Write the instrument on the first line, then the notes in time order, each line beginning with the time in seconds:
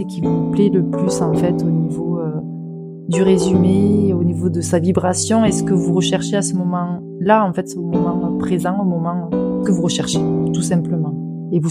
fm electric piano
Already playing: F#3 A3 D4 A4
0.23 E3 B3 C#4 A4
0.93 A4 C#5
1.07 G4 B4
1.20 F#4 A4
1.33 E3 B3 D4 G4
3.13 G4 B4
3.26 F#4 A4
3.41 E4 G4
3.53 G2 E3 B3 D4 G4
5.46 E3 A3 C#4 G4
7.93 F#3 B3 D4 A4
9.32 F#3 B3 D4 B4
10.13 E3 B3 D4 G4